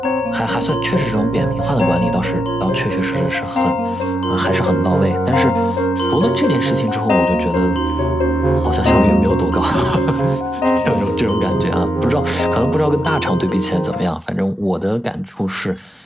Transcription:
<<
  \new Staff \with { instrumentName = "Glockenspiel" } { \time 4/4 \key bes \minor \tempo 4 = 136 bes''8 r4 c'''8 r2 | bes''8 r4 c'''8 r2 | bes''8 r4 c'''8 r2 | bes''8 r4 c'''8 r2 |
bes''8 r4 c'''8 r2 | bes''8 r4 c'''8 r2 | bes''8 r4 c'''8 r2 | bes''8 r4 c'''8 r2 | }
  \new Staff \with { instrumentName = "Grand piano" } { \time 4/4 \key bes \minor des''8 r8 bes'8 r8 c''8 bes'8 r8 f''8 | des''8 r8 bes'8 r8 c''8 bes'8 r8 f''8 | f''8 r8 c''8 r8 des''8 c''8 r8 ges''8 | f''8 r8 c''8 r8 des''8 c''8 r8 ges''8 |
ees''8 r8 c''8 r8 des''8 c''8 r8 ges''8 | ees''8 r8 c''8 r8 des''8 c''8 r8 ges''8 | ees''8 r8 bes'8 r8 c''8 bes'8 r8 f''8 | ees''8 r8 bes'8 r8 c''8 bes'8 r8 f''8 | }
  \new Staff \with { instrumentName = "Alto flute" } { \time 4/4 \key bes \minor des''8 des''8 des''8 des''8 des''8 des''8 des''8 des''8 | des''8 des''8 des''8 des''8 des''8 des''8 des''8 r8 | bes'8 bes'8 bes'8 bes'8 bes'8 bes'8 bes'8 bes'8 | bes'8 bes'8 bes'8 bes'8 bes'8 bes'8 bes'8 r8 |
ges'8 ges'8 ges'8 ges'8 ges'8 ges'8 ges'8 ges'8 | ges'8 ges'8 ges'8 ges'8 ges'8 ges'8 ges'8 r8 | aes'8 aes'8 aes'8 aes'8 aes'8 aes'8 aes'8 aes'8 | aes'8 aes'8 aes'8 aes'8 aes'8 aes'8 aes'8 r8 | }
  \new Staff \with { instrumentName = "Marimba" } { \time 4/4 \key bes \minor c''8 c'8 des'8 f'8 aes'8 des'8 c''8 r8 | c''8 c'8 des'8 f'8 aes'8 des'8 c''8 r8 | c''8 c'8 des'8 f'8 ges'8 des'8 c''8 r8 | c''8 c'8 des'8 f'8 ges'8 des'8 c''8 r8 |
c''8 c'8 des'8 ees'8 ges'8 des'8 c''8 r8 | c''8 c'8 des'8 ees'8 ges'8 des'8 c''8 r8 | c''8 c'8 ees'8 f'8 aes'8 ees'8 c''8 r8 | c''8 c'8 ees'8 f'8 aes'8 ees'8 c''8 r8 | }
  \new Staff \with { instrumentName = "Bass clarinet" } { \clef bass \time 4/4 \key bes \minor c'8 bes8 r4 c8 r8 des8 r8 | c'8 bes8 r4 c8 r8 des8 r8 | c'8 bes8 r4 c8 r8 des8 r8 | c'8 bes8 r4 c8 r8 des8 r8 |
c'8 bes8 r4 c8 r8 des8 r8 | c'8 bes8 r4 c8 r8 des8 r8 | c'8 bes8 r4 c8 r8 ees8 r8 | c'8 bes8 r4 c8 r8 ees8 r8 | }
  \new Staff \with { instrumentName = "Double bass" } { \clef bass \time 4/4 \key bes \minor bes,,1~ | bes,,1 | ges,1~ | ges,1 |
ees,1~ | ees,1 | f,1~ | f,1 | }
>>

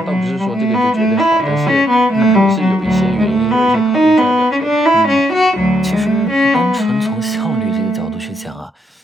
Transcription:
\new Staff \with { instrumentName = "Cello" } { \time 6/8 \key a \mixolydian \tempo 4. = 86 fis8. g16 a8 b8 a8 e'8 | d8 cis'8 b8 a8 g8 fis8 | \key a \major <d, fis>8. gis16 a8 b8 a8 dis'8 | b8. cis'16 d'8 e'8 cis'8 fis'8 |
<d, fis>8. gis16 a8 cis'8 b8 gis8 | a2~ a8 r8 | }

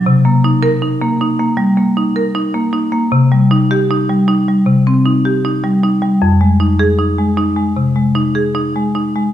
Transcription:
<<
  \new Staff \with { instrumentName = "Marimba" } { \time 4/4 \key c \minor \tempo 4 = 78 r8. bes'8 r2 r8. | r8. g'8 r2 r8. | r8. aes'8 r2 r8. | }
  \new Staff \with { instrumentName = "Marimba" } { \time 4/4 \key c \minor c16 bes16 ees'8 ees'16 bes16 ees'16 bes16 g16 bes16 ees'16 bes'16 ees'16 bes16 ees'16 bes16 | c16 g16 ees'8 ees'16 g16 ees'16 g16 c16 c'16 ees'16 g'16 ees'16 g16 ees'16 g16 | f,16 aes16 ees'8 ees'16 aes16 ees'16 aes16 c16 aes16 ees'16 aes'16 ees'16 aes16 ees'16 aes16 | }
>>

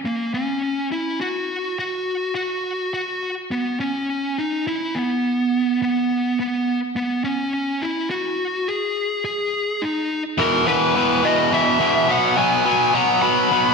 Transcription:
<<
  \new Staff \with { instrumentName = "Lead electric guitar" } { \time 3/4 \key e \lydian \tempo 4 = 105 ais8 cis'4 e'8 fis'4 | fis'4 fis'4 fis'8. r16 | b8 cis'4 dis'8 e'8 b8~ | b4 b4 b8. r16 |
b8 cis'4 e'8 fis'4 | gis'4 gis'4 dis'8. r16 | ais'8 b'4 dis''8 e''4 | fis''8 gis''4 ais''8 b''4 | }
  \new Staff \with { instrumentName = "Overdriven electric guitar" } { \clef bass \time 3/4 \key e \lydian r2. | r2. | r2. | r2. |
r2. | r2. | <e, b, e>8 <e, b, e>8 <e, b, e>8 <e, b, e>8 <e, b, e>8 <e, b, e>8 | <b, fis b>8 <b, fis b>8 <b, fis b>8 <b, fis b>8 <b, fis b>8 <b, fis b>8 | }
>>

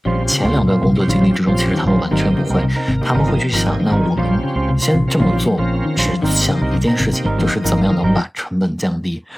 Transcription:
<<
  \new Staff \with { instrumentName = "Clean electric guitar" } { \time 4/4 \key bes \dorian \tempo 4 = 117 <g des' f' c''>16 r8 <des' f' c''>16 r16 <des' f' c''>16 r8 <g des' f' c''>16 r8 <des' f' c''>16 r8 <g des' f' c''>16 r16 | <g c' ees' bes'>16 r8 <c' ees' bes'>16 r16 <c' ees' bes'>16 r8 <g c' ees' bes'>16 r8 <c' ees' bes'>16 r8 <g c' ees' bes'>16 r16 | <g des' f' c''>16 r8 <des' f' c''>16 r16 <f' c''>16 r8 <g des' f' c''>16 r8 <des' f' c''>16 r8 <g des' f' c''>16 r16 | <g c' ees' bes'>16 r8 <c' ees' bes'>16 r16 <c' ees' bes'>16 r8 <g c' ees' bes'>16 r8 <c' ees' bes'>16 r8 <g c' ees' bes'>16 r16 | }
  \new Staff \with { instrumentName = "Tonewheel organ" } { \time 4/4 \key bes \dorian << { r1 | r4. bes'8 ees''8 g''8 aes''8 aes''8 | r1 | r2 r8 ees''8 f''8 g''8 | } \\ { <c' des' f' g'>4 r8. <c' des' f' g'>16 r16 <c' des' f' g'>16 r16 <c' des' f' g'>8. r8 | <bes c' ees' g'>4 r8. <bes c' ees' g'>16 r16 <bes c' ees' bes'>16 r16 <bes c' ees' g'>8. r8 | <c' des' f' g'>4 r8. <c' des' f' bes'>16 r16 <c' des' f' g'>16 r16 <c' des' f' bes'>8. r8 | <bes c' ees' g'>4 r8. <bes c' ees' g'>16 r16 <bes c' ees' g'>16 r16 <bes c' ees' bes'>8. r8 | } >> }
  \new Staff \with { instrumentName = "Clean electric guitar" } { \clef bass \time 4/4 \key bes \dorian f8 des8 bes,8 c8 ees16 f8 f8 ees8 f16 | ees8 des8 c8 c8 ees16 f8 f8 ees8 f16 | f8 des8 c8 c8 ees16 f8 f8 ees8 f16 | ees8 des8 c8 c8 r16 f8 f8 ees8 f16 | }
  \new Staff \with { instrumentName = "Fingered electric bass" } { \clef bass \time 4/4 \key bes \dorian bes,,8 r16 des,8 r16 bes,,16 r16 bes,,8 r16 bes,,8 r16 bes,,16 r16 | aes,,8 r16 c,8 r16 aes,,16 r16 aes,,8 r16 aes,,8 r16 aes,,16 r16 | bes,,8 r16 des,8 r16 bes,,16 r16 bes,,8 r16 bes,,8 r16 bes,,16 r16 | aes,,8 r16 c,8 r16 aes,,16 r16 aes,,8 r16 aes,,8 r16 aes,,16 r16 | }
>>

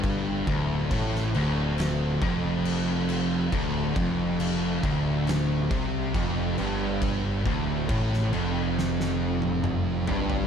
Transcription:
<<
  \new Staff \with { instrumentName = "Distorted electric guitar" } { \clef bass \time 4/4 \key d \minor \tempo 4 = 69 g,8 d,8 a,8 d,4 f,4. | d,8 f,4 d,4 c8 f,8 g,8~ | g,8 d,8 a,8 f,2 g,8 | }
  \new Staff \with { instrumentName = "Distorted electric guitar" } { \clef bass \time 4/4 \key d \minor g,8 d,8 a,8 d,4 f,4. | d,8 f,4 d,4 c8 f,8 g,8~ | g,8 d,8 a,8 f,2 g,8 | }
  \new Staff \with { instrumentName = "Distorted electric guitar" } { \clef bass \time 4/4 \key d \minor g,8 d,8 a,8 d,4 f,4. | d,8 f,4 d,4 c8 f,8 g,8~ | g,8 d,8 a,8 f,2 g,8 | }
  \new Staff \with { instrumentName = "Fingered electric bass" } { \clef bass \time 4/4 \key d \minor g,,8 d,,8 a,,8 d,,4 f,,4. | d,,8 f,,4 d,,4 c,8 f,,8 g,,8~ | g,,8 d,,8 a,,8 f,,2 g,,8 | }
  \new DrumStaff \with { instrumentName = "Drums" } \drummode { \time 4/4 <cymc bd>8 <cymc bd>8 <cymc bd>16 sn16 cymc8 <cymc sn>8 <cymc bd>8 cymc8 cymc8 | <cymc bd>8 <cymc bd>8 cymc8 <cymc bd>8 <cymc sn>8 <cymc bd>8 <cymc bd>8 cymc8 | <cymc bd>8 <cymc bd>8 <cymc bd>16 sn16 cymc8 sn16 sn8 tommh16 toml8 tomfh16 tomfh16 | }
>>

